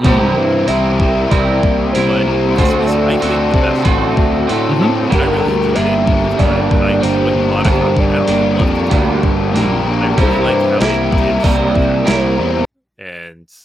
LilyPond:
<<
  \new Staff \with { instrumentName = "Soft synth lead" } { \time 4/4 \key c \mixolydian \tempo 4 = 95 c''4 e''4 d''4 c''4 | c''8 d''2 r4. | bes'4 e''4 d''4 c''4 | c''8 d''2 r4. |
c''4 e''4 d''4 c''4 | }
  \new Staff \with { instrumentName = "Overdriven electric guitar" } { \time 4/4 \key c \mixolydian <c e g c' e' bes'>4 <g c' e' bes'>8 <g c' e' bes'>4. <g c' e' bes'>8 <g c' e' bes'>8 | <d c' fis' a'>4 <d c' fis' a'>8 <c' fis' a'>4. <d c' fis' a'>8 <c' fis' a'>8 | <g d' g' bes'>4 <g d' g' bes'>8 <d' g' bes'>4. <g d' g' bes'>8 <d' g' bes'>8 | <g d' g' bes'>4 <g d' g' bes'>8 <d' g' bes'>4. <g d' g' bes'>8 <d' g' bes'>8 |
<c e g c' e' bes'>4 <g c' e' bes'>8 <g c' e' bes'>4. <g c' e' bes'>8 <g c' e' bes'>8 | }
  \new Staff \with { instrumentName = "Clean electric guitar" } { \time 4/4 \key c \mixolydian <c e g c' e' bes'>4 <g c' e' bes'>4 <c e g c' e' bes'>4 <g c' e' bes'>4 | <d a c' fis' a'>4 <a c' fis' a'>4 <d a c' fis' a'>4 <a c' fis' a'>4 | <g, d g bes d'>4 <g bes d'>4 <g, d g bes d'>4 <g bes d'>4 | <g, d g bes d'>4 <g bes d'>4 <g, d g bes d'>4 <g bes d'>4 |
<c g bes e' bes'>4 <g bes e' bes'>4 <c g bes e' bes'>4 <g bes e' bes'>4 | }
  \new Staff \with { instrumentName = "Clean electric guitar" } { \time 4/4 \key c \mixolydian g8 e'8 g8 g8 g8 bes8 g8 g8 | fis8 a'8 c'8 fis8 c'8 d'8 fis8 c'8 | g4 bes8 g8 bes8 d'8 g8 bes8 | g4 bes8 g8 bes8 d'8 g8 bes8 |
g8 g'8 bes8 g8 bes8 e'8 g8 bes8 | }
  \new Staff \with { instrumentName = "Picked electric bass" } { \clef bass \time 4/4 \key c \mixolydian c,8 g,8 c,4 c,8 c,8 c,8 c,8 | d,4 d,8 c8 a,,8 d,8 a,4 | g,,8 d,8 g,,4 g,,8 g,,8 g,,8 g,,8 | g,,4 g,,8 f,8 d,8 g,,8 bes,,4 |
c,8 g,8 c,4 c,8 c,8 c,8 e,8 | }
  \new DrumStaff \with { instrumentName = "Drums" } \drummode { \time 4/4 <hho bd>4 hho8 bd8 <hho bd>8 bd8 hho4 | <hho bd>4 hho8 bd8 <hho bd>8 bd8 hho4 | <hho bd>4 hho8 bd8 <hho bd>8 bd8 hho4 | <hho bd>8 bd8 hho8 bd8 <hho bd>8 bd8 hho4 |
<hho bd>4 <hho sn>8 bd8 <hho bd>8 bd8 <hho sn>4 | }
>>